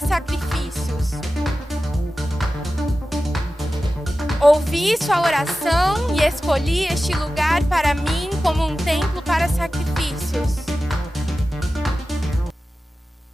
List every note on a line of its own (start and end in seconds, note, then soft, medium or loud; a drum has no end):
0.05 0.12 D2 medium
0.05 kick loud
0.05 closed hi-hat medium
0.05 tambourine soft
0.05 shaker medium
0.18 0.21 C4 medium
0.28 0.49 D2 medium
0.28 0.36 D4 loud
0.28 kick medium
0.28 open hi-hat loud
0.28 tambourine medium
0.28 high woodblock medium
0.28 shaker medium
0.41 0.53 D3 medium
0.41 snare soft
0.41 clap soft
0.41 closed hi-hat medium
0.41 tambourine soft
0.41 high woodblock medium
0.52 0.67 F3 loud
0.52 kick loud
0.52 snare loud
0.52 clap loud
0.52 closed hi-hat medium
0.52 tambourine soft
0.52 shaker medium
0.65 0.69 D#3 loud
0.65 closed hi-hat soft
0.75 0.96 D2 medium
0.75 0.83 D3 loud
0.75 open hi-hat loud
0.75 tambourine medium
0.75 shaker medium
0.89 0.97 D3 medium
0.89 closed hi-hat medium
0.89 tambourine soft
0.99 1.04 D3 medium
0.99 kick loud
0.99 closed hi-hat medium
0.99 tambourine soft
0.99 shaker medium
1.12 1.21 D3 loud
1.23 1.43 D2 medium
1.23 1.27 F3 medium
1.23 snare medium
1.23 open hi-hat loud
1.23 tambourine medium
1.23 shaker medium
1.36 1.48 D4 loud
1.36 snare soft
1.36 closed hi-hat medium
1.36 tambourine soft
1.46 1.54 D2 medium
1.46 kick loud
1.46 snare loud
1.46 clap loud
1.46 closed hi-hat soft
1.46 tambourine soft
1.46 shaker medium
1.60 1.63 C4 medium
1.60 closed hi-hat soft
1.70 1.91 D2 medium
1.70 1.77 D4 loud
1.70 open hi-hat loud
1.70 tambourine medium
1.70 shaker medium
1.83 1.95 D3 medium
1.83 closed hi-hat medium
1.83 closed hi-hat soft
1.83 tambourine soft
1.94 2.08 F3 loud
1.94 kick loud
1.94 closed hi-hat medium
1.94 tambourine soft
1.94 shaker medium
2.07 2.10 D#3 loud
2.17 2.38 D2 medium
2.17 2.25 D3 loud
2.17 open hi-hat loud
2.17 tambourine medium
2.17 high woodblock medium
2.17 shaker medium
2.31 2.39 D3 medium
2.31 snare soft
2.31 closed hi-hat medium
2.31 tambourine soft
2.41 2.45 D3 medium
2.41 kick loud
2.41 snare loud
2.41 clap loud
2.41 closed hi-hat medium
2.41 tambourine soft
2.41 shaker medium
2.54 2.63 D3 loud
2.54 snare soft
2.64 2.85 D2 medium
2.64 2.69 F3 medium
2.64 open hi-hat loud
2.64 tambourine medium
2.64 shaker medium
2.77 2.90 D4 loud
2.77 snare soft
2.77 closed hi-hat medium
2.77 tambourine soft
2.88 2.95 D2 medium
2.88 kick loud
2.88 closed hi-hat medium
2.88 tambourine soft
2.88 shaker medium
3.01 3.05 C4 medium
3.12 3.32 D2 medium
3.12 3.19 D4 loud
3.12 snare medium
3.12 open hi-hat loud
3.12 tambourine medium
3.12 shaker medium
3.25 3.37 D3 medium
3.25 closed hi-hat medium
3.25 tambourine soft
3.35 3.50 F3 loud
3.35 kick loud
3.35 snare loud
3.35 clap loud
3.35 closed hi-hat medium
3.35 tambourine soft
3.35 shaker medium
3.49 3.52 D#3 loud
3.59 3.80 D2 medium
3.59 3.66 D3 loud
3.59 snare loud
3.59 open hi-hat medium
3.59 tambourine medium
3.59 shaker medium
3.72 3.81 D3 medium
3.72 snare loud
3.72 closed hi-hat medium
3.72 tambourine soft
3.72 shaker medium
3.83 3.87 D3 medium
3.83 kick loud
3.83 snare loud
3.83 closed hi-hat medium
3.83 tambourine soft
3.83 shaker medium
3.96 4.04 D3 loud
4.06 4.27 D2 medium
4.06 4.11 F3 medium
4.06 kick medium
4.06 open hi-hat loud
4.06 tambourine medium
4.06 high woodblock medium
4.06 shaker medium
4.19 4.31 D4 loud
4.19 snare soft
4.19 clap soft
4.19 closed hi-hat medium
4.19 tambourine soft
4.19 high woodblock medium
4.30 4.37 D2 medium
4.30 kick loud
4.30 snare loud
4.30 clap loud
4.30 closed hi-hat medium
4.30 tambourine soft
4.30 shaker medium
4.43 4.47 C4 medium
4.43 closed hi-hat soft
4.43 high woodblock medium
4.53 4.74 D2 medium
4.53 4.61 D4 loud
4.53 open hi-hat loud
4.53 tambourine medium
4.53 shaker medium
4.67 4.79 D3 medium
4.67 snare medium
4.67 closed hi-hat medium
4.67 tambourine soft
4.77 4.92 F3 loud
4.77 closed hi-hat medium
4.77 tambourine soft
4.77 shaker medium
4.90 4.94 D#3 loud
5.01 5.08 D3 loud
5.01 snare medium
5.01 open hi-hat loud
5.01 tambourine medium
5.01 shaker medium
5.14 5.23 D3 medium
5.14 snare medium
5.14 closed hi-hat medium
5.14 tambourine soft
5.24 5.29 D3 medium
5.24 snare loud
5.24 clap loud
5.24 closed hi-hat medium
5.24 tambourine soft
5.24 shaker medium
5.38 5.46 D3 loud
5.38 closed hi-hat soft
5.48 5.53 F3 medium
5.48 clap medium
5.48 open hi-hat loud
5.48 tambourine medium
5.48 shaker medium
5.61 5.70 D4 loud
5.61 closed hi-hat medium
5.61 closed hi-hat soft
5.61 tambourine soft
5.71 5.76 D3 medium
5.71 kick loud
5.71 closed hi-hat medium
5.71 crash loud
5.71 tambourine soft
5.71 shaker medium
5.85 5.94 D3 loud
5.85 closed hi-hat soft
5.95 6.16 D2 medium
5.95 6.00 F3 medium
5.95 open hi-hat loud
5.95 tambourine medium
5.95 high woodblock medium
5.95 shaker medium
6.09 6.21 D4 medium
6.09 snare soft
6.09 closed hi-hat soft
6.09 tambourine soft
6.18 6.26 D2 medium
6.18 kick loud
6.18 snare loud
6.18 clap loud
6.18 closed hi-hat medium
6.18 tambourine soft
6.18 high conga medium
6.18 shaker medium
6.32 6.36 C4 medium
6.32 snare soft
6.32 closed hi-hat soft
6.42 6.63 D2 medium
6.42 6.50 D4 loud
6.42 open hi-hat loud
6.42 tambourine medium
6.42 shaker medium
6.55 6.68 D3 medium
6.55 snare soft
6.55 snare medium
6.55 closed hi-hat soft
6.55 tambourine soft
6.66 6.81 F3 loud
6.66 kick loud
6.66 closed hi-hat medium
6.66 tambourine soft
6.66 shaker loud
6.79 6.83 D#3 loud
6.79 closed hi-hat soft
6.89 7.10 D2 medium
6.89 6.97 D3 loud
6.89 snare medium
6.89 open hi-hat loud
6.89 tambourine medium
6.89 high conga soft
6.89 shaker medium
7.03 7.12 D3 medium
7.03 closed hi-hat soft
7.03 tambourine soft
7.13 7.18 D3 medium
7.13 kick loud
7.13 snare loud
7.13 clap loud
7.13 closed hi-hat medium
7.13 tambourine soft
7.13 shaker medium
7.26 7.35 D3 loud
7.26 closed hi-hat soft
7.37 7.58 D2 medium
7.37 7.41 F3 medium
7.37 open hi-hat loud
7.37 tambourine medium
7.37 shaker medium
7.50 7.62 D4 loud
7.50 snare medium
7.50 closed hi-hat soft
7.50 tambourine soft
7.50 high conga medium
7.61 7.68 D2 medium
7.61 kick loud
7.61 closed hi-hat medium
7.61 tambourine soft
7.61 shaker medium
7.74 7.77 C4 medium
7.74 closed hi-hat soft
7.84 8.05 D2 loud
7.84 7.92 D4 loud
7.84 kick medium
7.84 open hi-hat loud
7.84 tambourine medium
7.84 high woodblock medium
7.84 shaker medium
7.97 8.10 D3 medium
7.97 snare soft
7.97 closed hi-hat soft
7.97 tambourine soft
7.97 high woodblock medium
8.07 8.23 F3 loud
8.07 kick loud
8.07 snare loud
8.07 clap loud
8.07 closed hi-hat medium
8.07 tambourine soft
8.07 high conga medium
8.07 shaker medium
8.21 8.25 D#3 loud
8.21 closed hi-hat soft
8.31 8.52 D2 loud
8.31 8.39 D3 loud
8.31 open hi-hat loud
8.31 tambourine medium
8.31 shaker medium
8.45 8.53 D3 medium
8.45 snare medium
8.45 closed hi-hat soft
8.45 tambourine soft
8.55 8.60 D3 medium
8.55 kick loud
8.55 closed hi-hat medium
8.55 tambourine soft
8.55 shaker medium
8.68 8.77 D3 loud
8.68 closed hi-hat soft
8.79 8.99 D2 medium
8.79 8.83 F3 medium
8.79 snare medium
8.79 open hi-hat loud
8.79 tambourine medium
8.79 high conga soft
8.79 shaker medium
8.92 9.04 D4 loud
8.92 snare soft
8.92 closed hi-hat soft
8.92 tambourine soft
9.02 9.10 D2 medium
9.02 kick loud
9.02 snare loud
9.02 clap loud
9.02 closed hi-hat medium
9.02 tambourine soft
9.02 shaker medium
9.16 9.19 C4 medium
9.16 closed hi-hat soft
9.26 9.46 D2 medium
9.26 9.33 D4 loud
9.26 open hi-hat loud
9.26 tambourine medium
9.26 shaker medium
9.39 9.51 D3 medium
9.39 snare medium
9.39 closed hi-hat soft
9.39 tambourine soft
9.39 high conga medium
9.50 9.64 F3 loud
9.50 kick loud
9.50 closed hi-hat medium
9.50 tambourine soft
9.50 shaker medium
9.63 9.66 D#3 loud
9.63 closed hi-hat soft
9.73 9.94 D2 loud
9.73 9.80 D3 loud
9.73 open hi-hat loud
9.73 tambourine medium
9.73 high woodblock medium
9.73 shaker medium
9.86 9.95 D3 medium
9.86 snare soft
9.86 closed hi-hat soft
9.86 tambourine soft
9.97 10.01 D3 medium
9.97 kick loud
9.97 snare loud
9.97 clap loud
9.97 closed hi-hat medium
9.97 tambourine soft
9.97 high conga medium
9.97 shaker medium
10.10 10.19 D3 loud
10.10 snare soft
10.10 closed hi-hat soft
10.20 10.41 D2 medium
10.20 10.25 F3 medium
10.20 open hi-hat loud
10.20 tambourine medium
10.20 shaker medium
10.34 10.46 D4 loud
10.34 snare medium
10.34 snare soft
10.34 closed hi-hat soft
10.34 tambourine soft
10.44 10.51 D2 medium
10.44 kick loud
10.44 closed hi-hat medium
10.44 tambourine soft
10.44 shaker medium
10.57 10.61 C4 medium
10.57 closed hi-hat soft
10.68 10.88 D2 medium
10.68 10.75 D4 loud
10.68 snare medium
10.68 open hi-hat loud
10.68 tambourine medium
10.68 high conga soft
10.68 shaker medium
10.81 10.93 D3 medium
10.81 closed hi-hat soft
10.81 tambourine soft
10.91 11.06 F3 loud
10.91 kick loud
10.91 snare loud
10.91 clap loud
10.91 closed hi-hat medium
10.91 tambourine soft
10.91 shaker medium
11.04 11.08 D#3 loud
11.04 closed hi-hat soft
11.15 11.35 D2 medium
11.15 11.22 D3 loud
11.15 open hi-hat loud
11.15 tambourine medium
11.15 shaker medium
11.28 11.37 D3 medium
11.28 snare medium
11.28 tambourine soft
11.28 high conga medium
11.38 11.43 D3 medium
11.38 kick loud
11.38 closed hi-hat medium
11.38 tambourine soft
11.38 shaker medium
11.52 11.60 D3 loud
11.52 closed hi-hat soft
11.62 11.83 D2 loud
11.62 11.67 F3 medium
11.62 kick medium
11.62 open hi-hat loud
11.62 tambourine medium
11.62 high woodblock medium
11.62 shaker medium
11.75 11.87 D4 loud
11.75 snare soft
11.75 closed hi-hat soft
11.75 tambourine soft
11.75 high woodblock medium
11.86 11.93 D2 medium
11.86 kick loud
11.86 snare loud
11.86 clap loud
11.86 closed hi-hat medium
11.86 tambourine soft
11.86 high conga medium
11.86 shaker medium
11.99 12.02 C4 medium
11.99 closed hi-hat soft
12.09 12.30 D2 medium
12.09 12.17 D4 loud
12.09 open hi-hat loud
12.09 tambourine medium
12.09 shaker medium
12.23 12.34 D3 medium
12.23 snare medium
12.23 closed hi-hat soft
12.23 tambourine soft
12.32 12.48 F3 loud
12.32 kick loud
12.32 closed hi-hat medium
12.32 tambourine soft
12.32 shaker medium
12.46 12.50 D#3 loud
12.46 closed hi-hat soft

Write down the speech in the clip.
sacrifícios. Ouvi sua oração e escolhi este lugar para mim como um templo para sacrifícios.